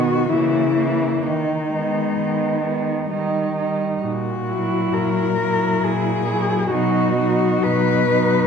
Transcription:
cello
Already playing: B2 D#3 B3 F#4
0.30 C#3 E3 A#3 E4
0.77 E3 A#3
1.22 D#3 D#4
1.69 G#3 B3
2.16 D#3
2.63 G#3 B3
3.09 D#3 G3 D#4
3.56 G3 D#4
4.02 A#2 F#4
4.48 F#3 E4
4.94 A#2 A#4
5.39 F#3 E4
5.83 A#2 G#4
6.26 F#3 E4
6.70 B2 F#3 D#4 F#4
7.16 F#3 D#4
7.63 B2 B4
8.08 F#3 D#4

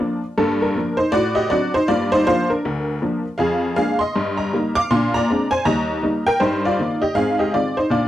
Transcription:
honky-tonk piano
Already playing: F4 D5
0.00 F3 A#3 D4
0.38 G2 A#3 D4 A4
0.62 D4 A#4
0.76 F3 A#3 D4
0.97 D#4 C5
1.12 A2 F#4 D5
1.35 G4 D#5
1.50 F#3 C4 D4 F#4 D5
1.74 D#4 C5
1.88 G2 A#3 F4 D5
2.12 D#4 C5
2.27 F3 A#3 D4 F4 C5
2.50 D4 A#4
2.65 D2
3.02 F3 A#3 D4
3.38 F2 G#4 F5
3.76 G#3 A#3 D4 G#4 F5
3.99 D#5 C6
4.16 G2
4.37 D#5 A#5
4.53 G3 A#3 D#4
4.75 F5 D6
4.91 A#2 D4 F5 C6
5.14 D5 A#5
5.30 G#3 C4 D4
5.51 C5 G#5
5.65 D#2 G3 D#5 A#5
6.03 G3 A#3 D#4
6.27 A#4 G5
6.40 G2 D#4 C5
6.65 F4 D5
6.79 D#3 A#3 D#4
7.02 G4 D#5
7.15 G#2 C4 G#4 F5
7.39 G4 D#5
7.54 D#3 G#3 C4 F4 D5
7.77 D#4 C5
7.90 A#2 D4 F4 D5

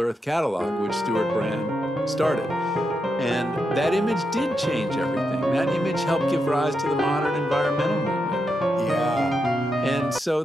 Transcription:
grand piano
0.59 G#3 F4 G#4
0.88 G3 A#4
1.14 F3 C5
1.30 C#5
1.41 D#3 C5
1.68 C#3 A#4
1.83 C5
1.96 D#3 C#5
2.23 E3 G4 C5
2.49 F3 A#4
2.75 E3 G#4
2.90 A#4
3.03 G3 C5
3.29 F3 G4
3.56 E3 G#4
3.71 G4
3.83 F3 F4 G#4
4.10 A#4
4.37 C5
4.51 C#5
4.63 D#3 C5
4.89 C#3 A#4
5.03 C5
5.15 C3 D#5
5.41 C#3 F4 C#5
5.66 D#3 C5
5.93 F3 A#4
6.08 C5
6.20 C#3 C#5
6.47 G#4
6.74 A#4
6.86 G#4
6.98 D3 F4 G4
7.25 B4
7.51 C5
7.65 D5
7.78 D#3 C5
8.05 F3 A#4
8.31 G3 C5
8.47 D5
8.60 F3 C#5
8.88 D#3 D#5
9.15 C#3 F5
9.31 G5
9.43 B2 F5
9.72 D#5
10.00 D5
10.15 B4

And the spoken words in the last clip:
Earth catalog, which Stewart Brand started. And that image did change everything. That image helped give rise to the modern environmental movement. yeah. And so